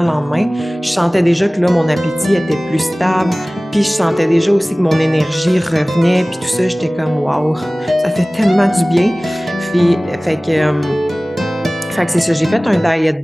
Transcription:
<<
  \new Staff \with { instrumentName = "Steel-string acoustic guitar" } { \time 3/4 \key e \minor \tempo 4 = 111 r2. | b'8 c''8 d''8 c''8 b'16 g'8 e'16 | fis'16 g'8 a'4. r8. | d''8 c''16 b'16 c''8 d''16 c''16 b'16 c''8 b'16~ |
b'4~ b'16 r8. b'8 dis''8 | e''8 fis''4 g''8 e''8 d''8~ | d''8 r4. a'8 b'8 | c''8 d''4 e''8 c''8 b'8 | }
  \new Staff \with { instrumentName = "Steel-string acoustic guitar" } { \clef bass \time 3/4 \key e \minor << { fis'8 b4 b4. | r4 g8 g'8 d'8 g8 | <a d'>4 d'8 fis'4. | r4 a8 e'4. |
r4 b8 fis'4. | r4 g8 fis'8 b8 g8 | <d a d' fis'>4 a8 fis'8 d'8 a8 | <e a c' e'>4 a8 e'4. | } \\ { b,4 dis4 c8 dis8 | e,8 e2~ e8 | d8 a4. e8 d8 | c8 e4. d8 c8 |
b,8 dis4. c8 dis8 | e,8 e2~ e8 | fis,8 d2~ d8 | a,8 e4. g,8 a,8 | } >> }
>>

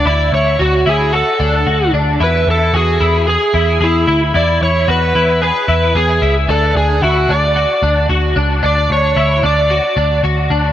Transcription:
<<
  \new Staff \with { instrumentName = "Electric slide guitar" } { \time 4/4 \key e \mixolydian \tempo 4 = 112 d''8 cis''8 fis'8 gis'8 a'4. r8 | b'8 a'8 gis'4 gis'4 e'8. r16 | d''8 cis''8 b'4 b'4 gis'8. r16 | a'8 gis'8 fis'8 d''4. r4 |
d''8 cis''4 d''4. r4 | }
  \new Staff \with { instrumentName = "Clean electric guitar" } { \time 4/4 \key e \mixolydian e'4 fis'8 e'8 fis'8 d'8 fis'8 d'8 | e'4 fis'8 e'8 gis'8 e'8 gis'8 e'8 | e'4 fis'8 e'8 gis'8 e'8 gis'8 e'8 | d'4 e'8 d'8 fis'8 d'8 fis'8 d'8 |
d'4 e'8 d'8 fis'8 d'8 fis'8 d'8 | }
  \new Staff \with { instrumentName = "Picked electric bass" } { \clef bass \time 4/4 \key e \mixolydian d,8 d,8 d,8 d,8. r16 d,8 d,8 d,8 | e,8 e,8 e,8 e,8. r16 e,8 e,8 d,8 | e,8 e,8 e,8 e,8. r16 e,8 e,8 cis,8 | d,8 d,8 d,8 d,8. r16 d,8 d,8 cis,8 |
d,8 d,8 d,8 d,8. r16 d,8 d,8 d,8 | }
>>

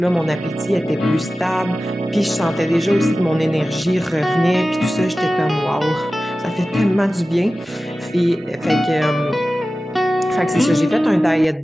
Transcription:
<<
  \new Staff \with { instrumentName = "Clean electric guitar" } { \time 12/8 \key b \mixolydian \tempo 4. = 63 a'8 r1 r4. | r8 fis'8 dis'4 fis'8 gis'8 b'8 a'2~ a'8~ | a'8 r4 fis''8 d''8 b'8 a'8 fis'4 d'8 dis'4 | }
  \new Staff \with { instrumentName = "Clean electric guitar" } { \time 12/8 \key b \mixolydian r4. <b, a cis' dis'>8 r2 r8 <b, a cis' dis'>8 r4 | r4. <b, a cis' dis'>8 r2 r8 <b, a cis' dis'>8 r4 | r4. <b, a cis' dis'>8 r2 r8 <b, a cis' dis'>8 r4 | }
  \new Staff \with { instrumentName = "Tonewheel organ" } { \time 12/8 \key b \mixolydian <b, fis a cis' dis'>1. | <b, fis a cis' dis'>1. | <b, dis fis a b>1. | }
>>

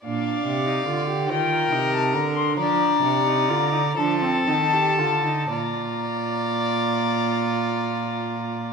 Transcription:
<<
  \new Staff \with { instrumentName = "Violin" } { \time 6/8 \key bes \major \tempo 4. = 41 f''4. g''8. a''16 bes''16 c'''16 | bes''4. a''4. | bes''2. | }
  \new Staff \with { instrumentName = "Violin" } { \time 6/8 \key bes \major d''4. bes'4. | d''4. a'4. | d''2. | }
  \new Staff \with { instrumentName = "Viola" } { \time 6/8 \key bes \major d'8. ees'16 f'16 g'16 f'8 ees'8 d'8 | d'8. ees'16 f'16 ees'16 d'16 c'16 ees'16 g'16 f'16 ees'16 | f'2. | }
  \new Staff \with { instrumentName = "Cello" } { \clef bass \time 6/8 \key bes \major bes,8 c8 d8 ees8 c8 d8 | f8 c8 d8 f8 ees8 d8 | bes,2. | }
>>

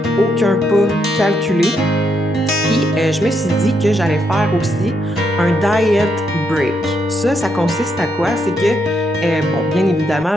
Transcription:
\new Staff \with { instrumentName = "Steel-string acoustic guitar" } { \time 3/4 \key aes \lydian \tempo 4 = 106 << { bes4 ees'8 aes16 bes16 ees'8 aes16 bes16 | <ees c' ees' aes'>4 c'16 ees'16 c'8 ees'8 c'8 | c'4 ees'8 c'4. | <g d' bes'>4 bes'8 d'8 bes'8 d'8 |
d'4 bes'8 d'8 bes'8 d'8 | bes'8 ees'8 bes'8 c'8 ees'8 bes'8 | } \\ { <bes, ees>4. ees4. | aes,4. ees4. | aes,4. ees8 bes,8 aes,8 | g,4. g4. |
g,4. g4. | aes,4. ees4. | } >> }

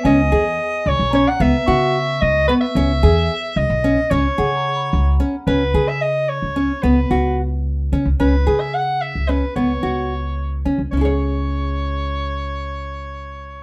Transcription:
<<
  \new Staff \with { instrumentName = "Celesta" } { \time 5/8 \key cis \dorian \tempo 4 = 110 gis''2 ais''8~ | ais''8 cis'''2~ | cis'''8 r2 | r8 fis''16 ais''16 b''4.~ |
b''4 r4. | r2 r8 | r2 r8 | r2 r8 |
r2 r8 | r2 r8 | }
  \new Staff \with { instrumentName = "Soprano saxophone" } { \time 5/8 \key cis \dorian dis''4. cis''8 cis''16 fis''16 | e''4. dis''8 b'16 e''16~ | e''4. dis''4 | cis''2 r8 |
b'8. e''16 dis''8 cis''4 | b'4 r4. | b'8. e''16 fis''8 e''8 b'8 | cis''2 r8 |
cis''2~ cis''8~ | cis''2~ cis''8 | }
  \new Staff \with { instrumentName = "Nylon-string guitar" } { \time 5/8 \key cis \dorian cis'8 gis'4 r8 cis'8 | b8 fis'4 r8 b8 | cis'8 gis'4 r8 cis'8 | cis'8 gis'4 r8 cis'8 |
cis'8 gis'4 r8 cis'8 | b8 fis'4 r8 cis'8 | cis'8 gis'4 r8 cis'8 | b8 fis'4 r8 cis'8 |
<cis' e' gis' cis''>2~ <cis' e' gis' cis''>8~ | <cis' e' gis' cis''>2~ <cis' e' gis' cis''>8 | }
  \new Staff \with { instrumentName = "Upright bass" } { \clef bass \time 5/8 \key cis \dorian cis,8 e,8 r8 cis,16 b,,8 r16 | cis,16 r16 cis4 cis,8 r8 | cis,8 e,8 r8 cis,16 b,,8 r16 | cis,16 r16 cis4 cis,8 r8 |
cis,8 cis4~ cis16 cis,8 r16 | cis,8 cis,4. cis16 cis,16 | cis,8 cis4~ cis16 cis,8 r16 | cis,8 cis,4. cis16 cis,16 |
cis,2~ cis,8~ | cis,2~ cis,8 | }
>>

